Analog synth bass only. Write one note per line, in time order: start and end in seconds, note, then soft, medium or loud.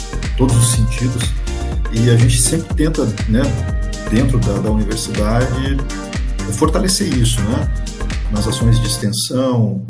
0.13 0.43 F1 medium
0.49 0.58 C2 medium
0.63 0.70 C3 loud
1.12 1.20 F2 soft
1.23 1.31 F2 medium
1.47 1.56 C2 medium
1.61 1.71 C2 medium
1.72 1.81 F2 loud
2.10 2.19 C3 soft
2.21 2.38 C3 medium
2.46 2.63 G2 medium
2.70 2.79 F2 loud
3.08 3.17 G#2 soft
3.19 3.28 G#2 medium
3.44 3.53 F2 loud
3.58 3.87 F2 loud
4.07 4.36 F1 medium
4.42 4.51 C2 loud
4.56 4.63 C3 loud
5.05 5.14 F2 soft
5.16 5.25 F2 medium
5.41 5.50 C2 loud
5.54 5.65 C2 loud
5.65 5.74 F2 loud
6.03 6.12 C3 soft
6.14 6.31 C3 medium
6.39 6.56 G2 medium
6.64 6.72 F2 loud
7.02 7.11 G#2 soft
7.13 7.22 G#2 medium
7.38 7.46 F2 medium
7.51 7.81 F2 medium
8.00 8.30 F1 medium
8.36 8.45 C2 loud
8.49 8.57 C3 loud
8.99 9.02 F2 soft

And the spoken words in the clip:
em todos os sentidos, e a gente sempre tenta, né, dentro da, da universidade, fortalecer isso, né? nas ações de extensão,